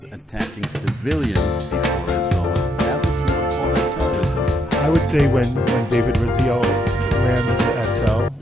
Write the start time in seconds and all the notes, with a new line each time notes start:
0.40 snare
0.63 high tom
0.75 high tom
0.87 mid tom
1.11 floor tom
1.23 floor tom
1.35 D2 C4 F4 A4 D5, kick, crash, tambourine
1.59 closed hi-hat, tambourine
1.71 C2 C4 F4 A4 D5
1.83 C4 F4 A4, snare, clap, closed hi-hat, tambourine
2.07 D2 C4 F4 A4 F5, closed hi-hat, tambourine
2.31 F2 F3 D4 A4, kick, closed hi-hat, tambourine
2.44 C4 F4 A4 D5
2.55 C2, kick, closed hi-hat, tambourine
2.78 D#2 C4 F4 A4 D5, snare, clap, closed hi-hat, tambourine
3.03 C#2, kick, closed hi-hat, tambourine
3.27 D2 C4 F4 A4 F5, kick, closed hi-hat, tambourine
3.51 closed hi-hat, tambourine
3.63 C2 C4 F4 A4 D5
3.75 C4 F4 A4, snare, clap, closed hi-hat, tambourine
3.99 D2 C4 F4 A4 C5, closed hi-hat, tambourine
4.11 F2, snare
4.23 C2, kick, closed hi-hat
4.35 C4 F4 A4 D5
4.48 D#2, kick, closed hi-hat
4.72 D2 C4 F4 A4 D5, snare, clap, closed hi-hat, tambourine
4.95 F#1 C4 F4 A4, kick, closed hi-hat, tambourine
5.09 snare
5.19 G1 A#3 F4 G4 D5, kick, closed hi-hat, tambourine
5.43 closed hi-hat, tambourine
5.55 F1 A#3 F4 G4 C5
5.67 D4 F4 A#4, snare, clap, closed hi-hat, tambourine
5.91 G1 A#3 F4 G4 D5, closed hi-hat, tambourine
6.02 A#1
6.14 F1 G3 F4 A#4, kick, closed hi-hat
6.26 A#3 F4 G4 F5
6.39 A1, kick, closed hi-hat, tambourine
6.51 closed hi-hat
6.62 G1 A#3 D4 F4 G4 A#4 D5, snare, clap, closed hi-hat, tambourine
6.86 F#1, kick, closed hi-hat, tambourine
7.00 snare
7.11 G1 A#3 F4 G4 D5, kick, closed hi-hat, tambourine
7.35 closed hi-hat, tambourine
7.47 F1 A#3 F4 G4 C5, snare
7.59 D4 F4 A#4, snare, clap, closed hi-hat, tambourine
7.83 G1 A#3 F4 G4 D5, closed hi-hat, tambourine
7.95 A#1, snare, closed hi-hat
8.07 G1, kick, closed hi-hat, tambourine
8.19 A#3 F4 G4 D5